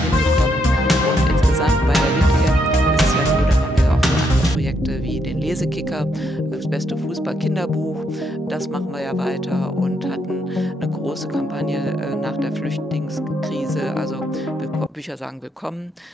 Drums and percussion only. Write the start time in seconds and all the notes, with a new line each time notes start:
0.12 kick, open hi-hat
0.38 kick, closed hi-hat
0.64 closed hi-hat
0.90 snare, clap, closed hi-hat
1.17 closed hi-hat
1.43 kick, closed hi-hat
1.68 kick, closed hi-hat
1.94 snare, clap, closed hi-hat
2.21 mid tom, open hi-hat
2.47 kick, closed hi-hat
2.74 closed hi-hat
2.99 snare, clap, closed hi-hat
3.25 closed hi-hat
3.39 kick
3.51 kick, closed hi-hat
3.77 kick, closed hi-hat, mid tom
4.03 snare, clap, closed hi-hat, mid tom, high tom
4.17 snare
4.30 kick, open hi-hat
4.43 snare
4.56 closed hi-hat
4.82 closed hi-hat
5.08 closed hi-hat
5.34 closed hi-hat
5.60 closed hi-hat
5.86 closed hi-hat
6.13 closed hi-hat
6.38 closed hi-hat
6.65 closed hi-hat
6.91 closed hi-hat
7.16 closed hi-hat
7.43 closed hi-hat
7.69 closed hi-hat
7.95 closed hi-hat
8.21 closed hi-hat
8.47 closed hi-hat
8.74 closed hi-hat
9.00 closed hi-hat
9.25 closed hi-hat
9.52 closed hi-hat
9.78 closed hi-hat
10.05 closed hi-hat
10.30 closed hi-hat
10.56 closed hi-hat
10.83 closed hi-hat
11.08 closed hi-hat
11.34 closed hi-hat
11.60 closed hi-hat
11.87 closed hi-hat
12.12 closed hi-hat
12.39 closed hi-hat
12.65 closed hi-hat
12.91 closed hi-hat
13.17 closed hi-hat
13.43 closed hi-hat
13.69 closed hi-hat
13.95 closed hi-hat
14.22 closed hi-hat
14.47 closed hi-hat
14.73 closed hi-hat